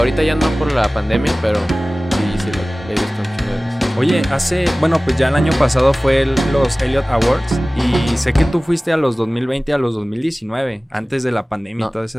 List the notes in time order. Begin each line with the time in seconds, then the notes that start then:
Already playing: G3 C#4 F4 A#4
0.00 G1
0.41 A#1 G3 C#4 F4 A#4, kick, snare, hi-hat pedal, ride
0.70 ride
0.84 C2, kick, ride
1.14 G3 A#3 E4
1.27 E2, kick, snare, hi-hat pedal, ride
1.55 snare, ride
1.69 F2 F3 C4 D#4 G#4, kick, ride
2.11 G2, kick, snare, hi-hat pedal, ride
2.40 ride
2.53 F2, kick, ride
2.83 F2
2.96 G#2, kick, snare, hi-hat pedal, ride
3.24 ride
3.38 A#2, kick, ride
3.81 G#2, kick, snare, hi-hat pedal, ride
4.09 G#3 C4 D4, ride
4.24 G2, kick, ride
4.38 F2
4.53 D2
4.66 F2, kick, snare, hi-hat pedal, ride
4.95 ride
5.09 D#2, kick, ride
5.38 D#3 G3 C#4 F4
5.51 C2, kick, snare, hi-hat pedal, ride
5.79 ride
5.94 A#1, kick, ride
6.36 G#1 D#3 G3 C#4 F4, kick, snare, hi-hat pedal, ride
6.64 ride
6.78 G1, kick, ride
7.21 A#1, kick, snare, hi-hat pedal, ride
7.51 D#3 G3 C#4 F4
7.63 C2
7.78 snare
7.93 D#3 G3 C#4 F4, snare
8.06 C#2, snare, hi-hat pedal
8.35 D#2 D#3 G3 C#4 F4, kick, snare, crash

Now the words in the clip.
Ahorita ya no por la pandemia, pero Sí, sí, lo he visto un chingo de veces. Oye, hace, bueno, pues ya el año pasado fue los Elliot Awards y sé que tú fuiste a los 2020 a los 2019, antes de la pandemia y todo ese